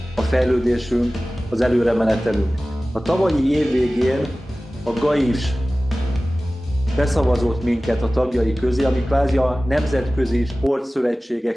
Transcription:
Already playing: F1
0.17 D2, snare, open hi-hat
0.41 F1, kick, open hi-hat
0.66 F1, open hi-hat
0.90 F1, open hi-hat
1.02 snare
1.14 F1, snare, open hi-hat
1.38 A1, kick, open hi-hat
1.62 A#1, kick, open hi-hat
1.86 A#1, open hi-hat
2.10 A#1, snare, open hi-hat
2.34 D2, kick, open hi-hat
2.58 D2, open hi-hat
2.82 A#1, open hi-hat
3.06 A#1, snare, open hi-hat
3.30 G#1, kick, open hi-hat
3.54 G#1, crash
3.77 G#1, open hi-hat
4.01 F2, snare, open hi-hat
4.25 G#1, kick, open hi-hat
4.49 G#1, open hi-hat
4.73 G#1, open hi-hat
4.85 snare
4.97 G#1, snare, open hi-hat
5.20 B1, kick, open hi-hat
5.44 C2, kick, open hi-hat
5.68 C2, open hi-hat
5.91 C2, snare, open hi-hat
6.15 E2, kick, open hi-hat
6.39 F2, open hi-hat
6.64 C2, open hi-hat
6.87 C2, snare
6.99 high tom
7.11 C2, mid tom
7.23 floor tom
7.35 C2, kick, closed hi-hat
7.60 A#1, snare
7.83 C2, kick, snare, closed hi-hat
8.32 C2, closed hi-hat
8.57 C2, kick
8.80 C2, snare, closed hi-hat
8.93 snare
9.05 C2
9.28 C2, kick, closed hi-hat
9.53 C2
9.77 C2, kick, snare, closed hi-hat
10.02 C2
10.25 C2, closed hi-hat
10.50 C2, kick

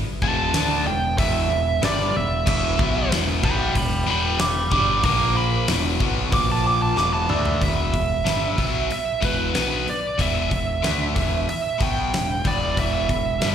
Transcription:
Already playing: E3 B3 E4
0.22 E1 E2 B2 E3 A5, kick
0.54 D2 D3 A3 D4, snare, open hi-hat
0.86 E1 E2 B2 G5
1.18 E1 E2 B2 E3 E5, kick, open hi-hat
1.50 E1 E2 B2
1.82 G1 G2 D3 G3 D5, snare, open hi-hat
2.14 E1 E2 B2 E5
2.46 E1 E2 B2 E3 E5, kick, crash
2.77 B1 B2 F#3 B3, kick
3.11 E1 E2 B2 E3, snare, open hi-hat
3.43 B1 B2 F#3 B3 G5 B5, kick
3.75 E1 E2 B2 G5 B5, kick, open hi-hat
4.06 E1 E2 B2 E3 G5
4.11 B5
4.39 E1 E2 B2 B5 D6, snare, open hi-hat
4.71 G1 G2 D3 G3 B5 D6, kick
5.03 A#1 A#2 F3 A#3 F4 C5 A#5 D6, kick, open hi-hat
5.37 B5
5.68 E1 E2 B2 E3 B3 F#4, snare, open hi-hat
5.99 B1 B2 F#3 B3, kick
6.32 A#1 A#2 F3 A#3 F4 C5 D6, kick, open hi-hat
6.52 A5
6.67 D6
6.82 A5
6.95 E1 E2 B2 E3 F#4 D6, snare
7.00 B3
7.13 A5
7.29 D2 D3 A3 D4 D5 E5, mid tom
7.45 floor tom
7.61 E1 E2 B2 E3 E5, kick, open hi-hat
7.93 E1 E2 B2, kick, open hi-hat
8.24 G1 G2 D3 G3, snare, open hi-hat
8.58 B1 B2 F#3 B3, kick, open hi-hat
8.89 E5, muted overdriven electric guitar stroke, muted picked electric bass stroke, open hi-hat
9.21 E1 E2 B2 E3 B4, kick, open hi-hat
9.54 B1 B2 F#3 B3, snare, open hi-hat
9.87 D5, muted picked electric bass stroke, muted overdriven electric guitar stroke, open hi-hat
10.18 E1 E2 B2 E3 E5, kick, open hi-hat
10.50 E1 E2 B2, kick, open hi-hat
10.83 D2 D3 A3 D4, snare, open hi-hat
11.14 E1 E2 B2 E3, kick, open hi-hat
11.49 E5, open hi-hat
11.78 B1 B2 F#3 B3, kick, open hi-hat
11.82 G5
12.13 E1 E2 B2, snare, open hi-hat
12.45 E1 E2 B2 E3 D5, kick, open hi-hat
12.77 E1 E2 B2 E3 E5, kick, open hi-hat
13.09 E1 E2 B2, kick, open hi-hat
13.41 G1 G2 D3 G3, snare, open hi-hat

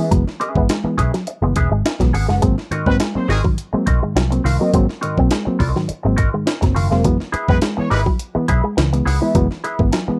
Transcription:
0.11 F#1 E3 F#3 G#3 B3, kick, closed hi-hat
0.27 snare
0.40 C#4 G#4 B4 E5, muted clean electric guitar stroke, closed hi-hat
0.55 G#1 E3 G#3 B3, kick
0.69 G#3, snare, closed hi-hat
0.84 E3 G#3 B3, muted picked electric bass stroke, muted clean electric guitar stroke
0.98 B1 C#4 G#4 B4 E5, muted clean electric guitar stroke, kick, closed hi-hat
1.14 F#3, muted clean electric guitar stroke, snare, closed hi-hat
1.27 muted clean electric guitar stroke, closed hi-hat
1.42 F#1 E3 G#3 B3, muted clean electric guitar stroke
1.56 E1 C#4 G#4 B4 E5, muted clean electric guitar stroke, kick, closed hi-hat
1.71 G#1 G#3, muted clean electric guitar stroke
1.85 muted clean electric guitar stroke, snare, closed hi-hat
2.00 B1 E3 F#3 G#3 B3, muted clean electric guitar stroke, kick, snare, closed hi-hat
2.13 G#1 C#4 G#4 B4 F#5, muted clean electric guitar stroke, open hi-hat
2.28 F#1 G#3 C#4 G#4 B4 F#5, snare
2.42 G#1 F#3 G#3 A#3 C4, kick, closed hi-hat
2.58 snare
2.71 G#2 D#3 C4 F#4 A#4 D#5, muted picked electric bass stroke, muted clean electric guitar stroke, closed hi-hat
2.86 G#2 F#3 A#3 C4 F#4 B4, kick
3.00 G#3, snare, closed hi-hat
3.15 F#3 A#3 C4 D#4 C5, muted clean electric guitar stroke, muted picked electric bass stroke
3.29 G#1 D#3 C4 F#4 G#4 A#4 D#5, muted clean electric guitar stroke, snare, open hi-hat
3.44 G#2 D#3 F#3, muted clean electric guitar stroke, kick
3.58 closed hi-hat
3.73 F#3 G#3 A#3 C4, muted clean electric guitar stroke, muted picked electric bass stroke
3.86 B1 C4 F#4 A#4 D#5, muted clean electric guitar stroke, kick, closed hi-hat
4.02 G#2 D#3 G#3, muted clean electric guitar stroke
4.15 C2 F#3, muted clean electric guitar stroke, snare, closed hi-hat
4.30 F#3 A#3 C4, muted clean electric guitar stroke, closed hi-hat
4.44 C2 G#2 D#3 C4 F#4 A#4 F5, snare, open hi-hat
4.59 F#3 A#3 C4 F#4 A#4 D#5
4.74 G#1 F#3 G#3 A#3 C4, kick, closed hi-hat
4.89 snare
5.01 G#2 D#3 C4 F#4 A#4 D#5, muted clean electric guitar stroke, closed hi-hat
5.18 B1 F#3 A#3 C4, kick
5.31 G#3, snare, closed hi-hat
5.45 F#3 A#3 C4, muted clean electric guitar stroke, muted picked electric bass stroke
5.59 C2 C4 F#4 A#4 D#5, muted clean electric guitar stroke, kick, open hi-hat
5.74 G#2 D#3 F#3, muted clean electric guitar stroke, snare
5.87 muted clean electric guitar stroke, muted picked electric bass stroke, closed hi-hat
6.03 G#1 F#3 G#3 A#3 C4, muted clean electric guitar stroke
6.16 C4 F#4 A#4 D#5, muted clean electric guitar stroke, kick, closed hi-hat
6.32 G#2 D#3 G#3, muted clean electric guitar stroke
6.46 muted clean electric guitar stroke, snare, closed hi-hat
6.61 F#1 F#3 A#3 C4, muted clean electric guitar stroke, kick, snare, closed hi-hat
6.75 F#1 G#2 D#3 C4 F#4 A#4 F5, muted clean electric guitar stroke, open hi-hat
6.90 F1 F#3 G#3 A#3 C4 F#4 A#4 F5, snare
7.04 F#1 E3 F#3 G#3 B3, kick, closed hi-hat
7.20 snare
7.32 E4 G#4 B4 E5, muted picked electric bass stroke, muted clean electric guitar stroke, closed hi-hat
7.48 F#2 E3 G#3 B3 E4 B4, kick
7.62 G#3, snare, closed hi-hat
7.77 E3 G#3 B3 E4 C#5, muted clean electric guitar stroke, muted picked electric bass stroke
7.90 G#1 G#3 E4 G#4 B4 E5, muted clean electric guitar stroke, snare, open hi-hat
8.06 F#3, muted clean electric guitar stroke, kick
8.19 closed hi-hat
8.35 E3 G#3 B3, muted clean electric guitar stroke, muted picked electric bass stroke
8.48 B1 E4 G#4 B4 E5, muted clean electric guitar stroke, kick, closed hi-hat
8.64 G#3, muted clean electric guitar stroke
8.77 C#2 E3, muted clean electric guitar stroke, snare, closed hi-hat
8.93 E3 G#3 B3, muted clean electric guitar stroke, closed hi-hat
9.05 C#2 E4 G#4 B4 F#5, snare, open hi-hat
9.21 E3 G#3 B3 E4 G#4 B4 E5
9.35 F#1 E3 F#3 G#3 B3, kick, closed hi-hat
9.51 snare
9.64 E4 G#4 B4 E5, muted clean electric guitar stroke, closed hi-hat
9.79 G#1 E3 G#3 B3, kick
9.93 F#3, snare, closed hi-hat
10.08 E3 G#3 B3, muted clean electric guitar stroke, muted picked electric bass stroke

